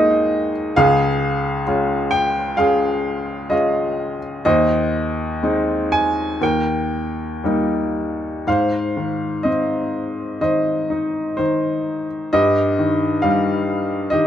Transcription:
upright piano
Already playing: D#2 G#3 A#3 D#4 G#4 D#5 F5 G5
0.76 C#2 G#4 F5
1.67 G#3 C#4 F4
2.11 G5
2.57 G#3 C#4 F4 G#4 F5
3.50 G#3 C#4 F4 D#5
4.45 D#2 C5 D#5
5.43 G#3 C4 D#4
5.92 G#5
6.41 D#2 A#4 G5
7.44 G3 A#3 D#4
8.47 G#2 C5 F5
8.97 D#3
9.43 C4 D#5
10.41 D#3 C5 D#5
10.90 D#4
11.37 D#3 C5
12.33 G2 G4 D#5
12.79 D#3
13.22 G3 F5
14.10 D#3 G4 D#5

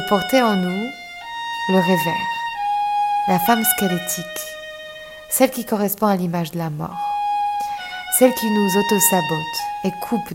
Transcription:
violin
Already playing: F#5
0.69 F5
1.21 A#5
2.57 G#5
3.46 F#5
3.89 D#5
6.93 G#5
7.80 F#5
8.25 A#5
9.59 G#5

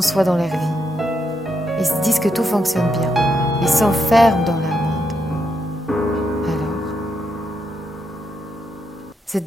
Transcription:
grand piano
0.03 G#1 D#5
0.51 D#3 B3 B4 G#5
0.99 D#3 B3 B4 E5
1.46 G#1 D#5
1.67 C#5
1.89 F#3 A#3 F#4
2.32 F#3 A#3 F#4
2.76 B1 F#3 B3 F#4 D#5
3.16 C#2 E3 A#3 A#4 G#5
3.63 D#2 D#3 C#4 A#4 G5
4.16 G#2 B3 B4 G5
4.71 D#2 G#5
5.30 G#1
5.88 G#1 D#2 G#3 B3 D#4 G#4

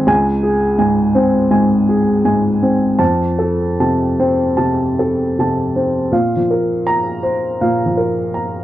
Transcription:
upright piano
Already playing: D#3 G#4 C5 G#5
0.07 C#2 G#5
0.43 G#4
0.79 G#2 G#5
1.15 C4 C5
1.51 G#2 G#5
1.89 G#4
2.25 G#2 G#5
2.62 C4 C5
2.99 F2 A5
3.39 A4
3.80 C3 A5
4.20 C4 C5
4.57 C3 A5
4.99 A4
5.39 C3 A5
5.76 C4 C5
6.12 A#2 F5
6.37 F3
6.51 A#4
6.87 A#5
7.23 C5
7.61 A#2 F5
7.86 F3
7.97 A#4
8.34 A#5

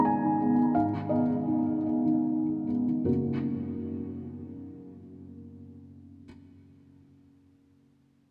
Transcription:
felt piano
Already playing: G#2 D#3 G#3 B3 D#5
0.00 A#5
0.05 G#5
0.24 D#3
0.40 G#3 B3
0.58 G#3
0.75 G#2 F5
0.94 D#3
1.09 G#3 B3 D#5
1.29 G#3
1.48 D#3
1.66 G#3
1.86 G#3 B3
2.06 D#3
2.46 G#3
2.67 G#3 B3
2.88 D#3
3.04 F#2 C#3 A#3 C#4 F#4 A#4

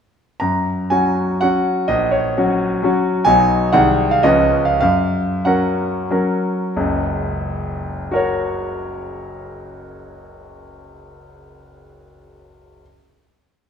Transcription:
grand piano
0.40 F#2 A#5
0.90 F#3 C#4 F#4 G#5
1.41 F#3 C#4 F#4 F#5
1.88 A#1 D#5
2.11 C#5
2.37 F#3 C#4 F#4
2.83 F#3 C#4 F#4
3.25 B1 F#3 D#4 F#4 G#5
3.73 C2 D#3 D#4 G#4 F#5
4.11 F5
4.23 C#2 F3 C#4 B4 D#5
4.65 F5
4.80 F#2 F5
5.45 F#3 C#4 A#4 F#5
6.11 F#3 C#4 A#4
6.76 F#1 C#2
8.11 F#4 A#4
8.16 C#5

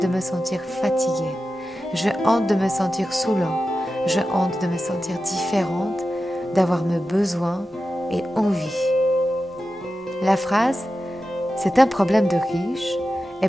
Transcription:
steel-string acoustic guitar
Already playing: C4
0.03 C3 C5
0.47 C5
0.68 C4 C5
1.14 G#4
1.31 C3 G#4
1.76 D#4
1.95 C4
2.19 E4
2.39 C4
2.59 C3 G4
3.03 G4 C5
3.24 C4 A4
3.44 G4
3.67 E4 A4
3.87 C3 C5
4.10 A4
4.28 E4 G4
4.49 D3 A4
4.72 C5
4.92 E3 A4
5.14 F2 G4
5.36 A4
5.56 C4 F4
5.78 F3
6.22 C4
6.42 C3
7.07 F3
7.73 F2 C4
8.19 F4
8.41 F3 D#5
8.66 C5
9.58 F2 G#4
9.81 F#3 C5
10.07 C5
10.32 F#4
10.55 F2
10.59 F3
10.64 A3
11.22 C5
11.49 G4
11.73 F4
11.99 C5
12.25 G4
12.49 F4
12.75 C5
12.99 G4
13.23 F4

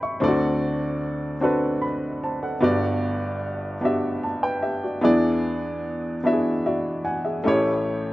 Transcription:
upright piano
Already playing: A1 A2 B4 G5 B5
0.03 E5 C#6
0.20 D2 D3 C4 D4 E4 A4 D5
0.28 F#4
1.41 C4 D4 F#4 A4 B4
1.82 D5 B5
2.23 C5 A5
2.43 A4 F#5
2.60 G1 G2 B3 D4 F#4 G4 D5
3.81 B3 D4 F#4 G4
3.85 E5
4.23 A5
4.43 B4 G5
4.62 G4 E5
4.83 F#4 D5
5.01 E2 E3 B3 D4 E4 G#4 D5
6.24 B3 D4 E4 F#4 E5
6.33 G#4
6.66 F#4 D5 E5
7.05 F#5 G#5
7.25 G#4 E5
7.44 A1 A2 A3 C#4 E4 G4
7.48 C#5

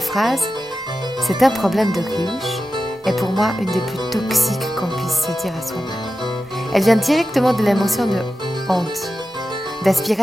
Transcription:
harpsichord
Already playing: D3
0.09 C5
0.24 E3 B4
0.41 A4
0.55 D3 B4
0.71 C5
0.87 C3 D5
1.02 B4
1.17 B2 C5
1.32 D5
1.48 A2 E5
1.80 C5
1.95 B4
2.10 G2 B4
2.26 E4
2.41 B2 G4
2.57 D3
2.73 C3 A4
3.04 B2 B4
3.20 G2
3.36 A2 C5
3.67 B2 A4
3.81 C3
3.97 B2 B4
4.13 A2
4.29 B2 A4
4.45 C3
4.60 D#3 G4
4.76 B2
4.90 C3 F#4
5.07 D#3
5.23 E3 E4
5.55 C3
5.70 B2
5.87 A2 D4
6.04 C4
6.18 B2 E4
6.51 C3 F#4
6.66 D3
6.82 C3 G4
6.98 E3
7.14 D3 A4
7.31 C3
7.45 B2 F#4
7.61 A2
7.76 B2 G4
7.92 G2
8.07 B2
8.40 C3 A4
8.55 G4
8.71 D3 F#4
8.86 A4
9.02 E3 G4
9.19 B4
9.34 C3 C5
9.50 A4
9.66 D3 F#4
9.81 C3
9.96 D3 G4

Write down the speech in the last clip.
phrase C'est un problème de riche est pour moi une des plus toxiques qu'on puisse se dire à soi-même. Elle vient directement de l'émotion de honte, d'aspirer